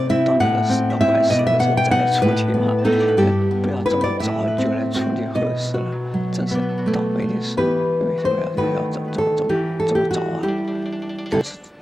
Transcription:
Already playing: C3
0.09 C4 E4 E5
0.40 A2 F#5
0.69 C4
1.01 C4 E4 E5
1.30 B2 D#5
1.47 E5
1.60 B3 F#5
1.77 G5
1.91 B3 D#4 F#5
2.22 A2 B4
2.54 B3
2.85 B3 D#4 A4
3.17 G2 G4
3.51 B3
3.86 B3 E4 B4
4.04 D5
4.20 A2 E5
4.58 C4
4.96 C4 F#4
5.35 B2 D#5
5.74 F#4
6.14 F#3
6.51 B3
6.86 A3
7.22 B3
7.57 E3 B3 G4 B4
8.25 C5
8.57 D#3 A3 F#4 B4
9.18 A4
9.49 E3 G4
9.80 A4
9.95 G4
10.11 F#4
10.43 G3 E4 G4
11.32 C3 G3 E4 A4

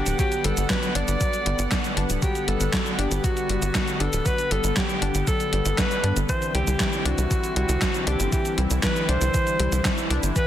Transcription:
Already playing: D3 G3 B3 D4 G4 F#5
0.06 D1, closed hi-hat, shaker
0.19 F#3 G4, kick, closed hi-hat, shaker
0.32 closed hi-hat, shaker
0.44 G1 G3 A4, closed hi-hat
0.57 G1, closed hi-hat, shaker
0.70 F#3 B4, kick, snare, clap, closed hi-hat, shaker
0.83 closed hi-hat, shaker
0.95 G1 D4 D5, closed hi-hat
1.08 G1, closed hi-hat, shaker
1.21 F#3, kick, closed hi-hat, shaker
1.33 closed hi-hat, shaker
1.46 G1 G3, closed hi-hat
1.59 G1, closed hi-hat, shaker
1.72 B3, kick, snare, clap, closed hi-hat, shaker
1.84 closed hi-hat, shaker
1.97 G1 D4, closed hi-hat
2.10 D1, closed hi-hat, shaker
2.22 F#3 G4, kick, closed hi-hat, shaker
2.35 closed hi-hat, shaker
2.48 G1 G3 A4, closed hi-hat
2.60 G1, closed hi-hat, shaker
2.73 F#3, kick, snare, clap, closed hi-hat, shaker
2.86 closed hi-hat, shaker
2.99 G1 D4 G4, closed hi-hat
3.11 G1, closed hi-hat, shaker
3.24 F#3 F#4, kick, closed hi-hat, shaker
3.37 closed hi-hat, shaker
3.49 G1 G3, closed hi-hat
3.62 G1, closed hi-hat, shaker
3.75 B3, kick, snare, clap, closed hi-hat, shaker
3.88 closed hi-hat, shaker
4.00 G1 D4 A4, closed hi-hat
4.13 D1, closed hi-hat, shaker
4.26 F#3 B4, kick, closed hi-hat, shaker
4.38 closed hi-hat, shaker
4.51 G1 G3 A4, closed hi-hat
4.64 G1, closed hi-hat, shaker
4.77 F#3 G4, kick, snare, clap, closed hi-hat, shaker
4.89 closed hi-hat, shaker
5.02 G1 D4, closed hi-hat
5.15 G1, closed hi-hat, shaker
5.27 F#3 A4, kick, closed hi-hat, shaker
5.40 closed hi-hat, shaker
5.53 G1 G3, closed hi-hat
5.65 G1, closed hi-hat, shaker
5.78 B3 B4, kick, snare, clap, closed hi-hat, shaker
5.91 closed hi-hat, shaker
6.04 G2 D4, closed hi-hat
6.16 G1, closed hi-hat, shaker
6.29 E3 C4 E4 C5, kick, closed hi-hat, shaker
6.42 closed hi-hat, shaker
6.55 C2 G3 G4, closed hi-hat
6.67 C2, closed hi-hat, shaker
6.80 E3, kick, snare, clap, closed hi-hat, shaker
6.93 closed hi-hat, shaker
7.05 C2 D4 F#4, closed hi-hat
7.18 C2, closed hi-hat, shaker
7.31 E3, kick, closed hi-hat, shaker
7.44 closed hi-hat, shaker
7.56 C2 G3 F#4, closed hi-hat
7.69 C2, closed hi-hat, shaker
7.82 C4, kick, snare, clap, closed hi-hat, shaker
7.94 closed hi-hat, shaker
8.07 C2 D4 G4, closed hi-hat
8.20 G1, closed hi-hat, shaker
8.32 E3 G4, kick, closed hi-hat, shaker
8.45 closed hi-hat, shaker
8.58 C2 G3, closed hi-hat
8.71 C2, closed hi-hat, shaker
8.83 E3 B4, kick, snare, clap, closed hi-hat, shaker
8.96 closed hi-hat, shaker
9.09 C2 D4 C5, closed hi-hat
9.21 C2, closed hi-hat, shaker
9.34 E3, kick, closed hi-hat, shaker
9.47 closed hi-hat, shaker
9.60 C2 G3, closed hi-hat
9.72 C2, closed hi-hat, shaker
9.85 C4, kick, snare, clap, closed hi-hat, shaker
9.98 closed hi-hat, shaker
10.10 C2 D4, closed hi-hat
10.23 G1, closed hi-hat, shaker
10.36 B2 E3 B4 F#5, kick, closed hi-hat, shaker

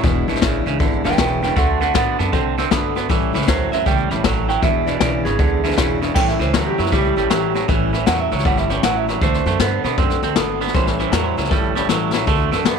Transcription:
0.03 E1 E2 B2 E3 G#3 D4 E4, kick, snare
0.28 G#1 E2 B2 E3 G#3 D4 E4, snare
0.35 snare
0.41 A1 E2 B2 C#3 E3 G#3 D4 E4, kick, snare, hi-hat pedal
0.66 C#2 E2 C#3 E3 G#3 D4 E4, snare
0.79 G#1 E2 D3 E3 G#3 D4 E4, kick, snare
1.04 E1 E2 D3 E3 G#3 D4 E4 B4 G5, snare
1.12 snare
1.17 E1 E2 B2 C#3 E3 G#3 D4 E4 B4 G5, kick, snare, hi-hat pedal
1.42 E2 C#3 E3 G#3 D4 E4 B4 G5, snare
1.56 D2 D3 A3 C4 F#4 A4 F#5, kick, snare
1.80 D3 A3 C4 F#4 A4 F#5, snare
1.94 A2 D3 A3 B3 C4 F#4 A4 F#5, kick, snare, hi-hat pedal
2.19 F#2 D3 A3 B3 C4 F#4 A5, snare
2.32 C2 D3 A3 C4 F#4, kick, snare
2.57 D3 A3 C4 F#4, snare
2.71 G1 D3 A3 B3 C4 F#4, kick, snare, hi-hat pedal
2.95 D3 A3 B3 C4 F#4, snare
3.09 A1 A2 E3 G3 C#4 E4, kick, snare
3.33 C#2 A2 E3 G3 C#4 E4, snare
3.41 snare
3.46 D2 A2 E3 F#3 G3 C#4 E4 C5, kick, snare, hi-hat pedal
3.71 F#2 A2 F#3 G3 C#4 E4 E5, snare
3.85 C#2 A2 E3 G3 C#4 E4 G5, kick, snare
4.10 A1 A2 G3 C#4 E4 A5, snare
4.24 A1 A2 E3 F#3 G3 C#4 E4, kick, snare, hi-hat pedal
4.48 A2 F#3 G3 C#4 E4 G5, snare
4.62 E1 E2 B2 E3 G#3 D4 E4 E5, kick, snare
4.86 E2 B2 E3 G#3 D4 E4 D5, snare
4.99 B1 E2 B2 C#3 E3 G#3 D4 E4 D5, kick, snare, hi-hat pedal
5.25 G#1 E2 C#3 E3 G#3 D4 E4 G#4, snare
5.39 D2 E2 D3 E3 G#3 D4 E4, kick, snare
5.64 E2 D3 E3 G#3 D4 E4, snare
5.71 snare
5.77 E1 E2 B2 C#3 E3 G#3 D4 E4, kick, snare, hi-hat pedal
6.02 E2 C#3 E3 G#3 D4 E4, snare
6.14 A1 A2 E3 G3 C#4 E4 G5, kick, snare, crash
6.28 E5, snare
6.39 C#2 A2 E3 G3 C#4 E4 C5, snare
6.53 D2 A2 E3 F#3 G3 C#4 E4 A4, snare, hi-hat pedal
6.66 G4
6.78 F#2 A2 F#3 G3 C#4 E4, snare
6.86 snare
6.91 C#2 A2 E3 G3 C#4 E4 G4, kick, snare
7.16 A1 A2 G3 C#4 E4, snare
7.30 A1 A2 E3 F#3 G3 C#4 E4, snare, hi-hat pedal
7.54 A2 F#3 G3 C#4 E4, snare
7.68 A1 A2 E3 G3 C#4 E4, kick, snare
7.93 A2 E3 G3 C#4 E4, snare
8.06 E2 A2 E3 F#3 G3 C#4 E4 F#5, snare, hi-hat pedal
8.20 E5
8.31 C#2 A2 F#3 G3 C#4 E4 C#5, snare
8.39 snare
8.45 G1 A2 E3 G3 C#4 E4 F#5, kick, snare
8.57 E5, snare
8.69 A2 G3 C#4 E4 C#5, snare
8.83 A1 A2 E3 F#3 G3 C#4 E4 F#5, snare, hi-hat pedal
8.97 E5
9.08 A2 F#3 G3 C#4 E4 D5, snare
9.21 D2 D3 A3 C4 F#4 C5, kick, snare
9.34 snare
9.45 F#2 D3 A3 C4 F#4, snare
9.59 G2 D3 A3 B3 C4 F#4, snare, hi-hat pedal
9.84 B2 D3 A3 B3 C4 F#4, snare
9.97 F#2 D3 A3 C4 F#4, kick, snare
10.10 snare
10.22 D2 D3 A3 C4 F#4, snare
10.36 G#1 D3 A3 B3 C4 F#4, snare, hi-hat pedal
10.61 D3 A3 B3 C4 F#4, snare
10.68 snare
10.74 A1 A2 E3 G3 C#4 E4 C5, kick, snare
10.86 A4, snare
10.99 A2 E3 G3 C#4 E4 C5, snare
11.12 E2 A2 E3 F#3 G3 C#4 E4 A4, snare, hi-hat pedal
11.24 C5
11.37 C#2 A2 F#3 G3 C#4 E4 A4, snare
11.44 snare
11.49 G1 A2 E3 G3 C#4 E4 A4, kick, snare
11.75 A2 G3 C#4 E4, snare
11.89 A1 A2 E3 F#3 G3 C#4 E4, snare, hi-hat pedal
12.13 A2 F#3 G3 C#4 E4, snare
12.27 D2 D3 A3 C4 F#4, kick, snare
12.51 F#2 D3 A3 C4 F#4, snare
12.65 G2 D3 A3 B3 C4 F#4, snare, hi-hat pedal

